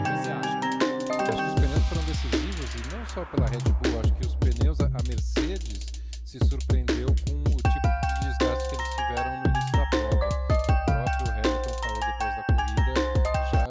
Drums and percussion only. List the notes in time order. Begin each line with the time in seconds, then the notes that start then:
0.05 closed hi-hat
0.24 closed hi-hat
0.43 closed hi-hat
0.62 closed hi-hat
0.72 closed hi-hat
0.81 snare, closed hi-hat
1.00 closed hi-hat
1.07 closed hi-hat
1.13 closed hi-hat
1.19 closed hi-hat
1.26 cross-stick, closed hi-hat
1.32 closed hi-hat
1.38 open hi-hat
1.57 kick, closed hi-hat
1.76 kick, closed hi-hat
1.95 closed hi-hat
2.02 closed hi-hat
2.08 closed hi-hat
2.14 closed hi-hat
2.33 snare, closed hi-hat
2.52 closed hi-hat
2.57 closed hi-hat
2.62 closed hi-hat
2.67 closed hi-hat
2.71 closed hi-hat
2.78 closed hi-hat
2.84 closed hi-hat
2.90 closed hi-hat
3.09 closed hi-hat
3.38 kick
3.47 closed hi-hat
3.53 closed hi-hat
3.60 closed hi-hat
3.66 kick, closed hi-hat
3.85 snare, closed hi-hat
4.04 kick, closed hi-hat
4.23 closed hi-hat
4.42 kick, closed hi-hat, open hi-hat
4.47 closed hi-hat
4.52 closed hi-hat
4.56 closed hi-hat
4.61 kick, closed hi-hat
4.80 kick, closed hi-hat
4.99 closed hi-hat
5.05 closed hi-hat
5.12 closed hi-hat
5.18 closed hi-hat
5.37 snare, closed hi-hat
5.56 closed hi-hat
5.61 closed hi-hat
5.66 closed hi-hat
5.70 closed hi-hat
5.75 closed hi-hat
5.81 closed hi-hat
5.88 closed hi-hat
5.94 closed hi-hat
6.13 closed hi-hat
6.41 kick
6.51 closed hi-hat
6.61 closed hi-hat
6.70 kick, closed hi-hat
6.89 snare, closed hi-hat
7.08 kick, closed hi-hat
7.17 closed hi-hat
7.27 closed hi-hat
7.46 kick, closed hi-hat, open hi-hat
7.52 closed hi-hat
7.59 closed hi-hat
7.65 kick, closed hi-hat
7.84 kick, closed hi-hat
8.03 closed hi-hat
8.09 closed hi-hat
8.16 closed hi-hat
8.22 closed hi-hat
8.41 snare, closed hi-hat
8.60 closed hi-hat
8.65 closed hi-hat
8.69 closed hi-hat
8.74 closed hi-hat
8.79 closed hi-hat
8.85 closed hi-hat
8.91 closed hi-hat
8.98 closed hi-hat
9.17 closed hi-hat
9.45 kick
9.55 closed hi-hat
9.61 closed hi-hat
9.67 closed hi-hat
9.74 kick, closed hi-hat
9.93 snare, closed hi-hat
10.12 kick, closed hi-hat
10.31 closed hi-hat
10.50 kick, closed hi-hat, open hi-hat
10.54 closed hi-hat
10.59 closed hi-hat
10.64 closed hi-hat
10.69 kick, closed hi-hat
10.88 kick, closed hi-hat
11.07 closed hi-hat
11.13 closed hi-hat
11.19 closed hi-hat
11.26 closed hi-hat
11.45 snare, closed hi-hat
11.64 closed hi-hat
11.68 closed hi-hat
11.73 closed hi-hat
11.78 closed hi-hat
11.82 closed hi-hat
11.89 closed hi-hat
11.95 closed hi-hat
12.02 closed hi-hat
12.20 closed hi-hat
12.49 kick
12.58 closed hi-hat
12.68 closed hi-hat
12.77 kick, closed hi-hat
12.96 snare, closed hi-hat
13.15 kick, closed hi-hat
13.25 closed hi-hat
13.34 closed hi-hat
13.53 kick, closed hi-hat, open hi-hat
13.60 closed hi-hat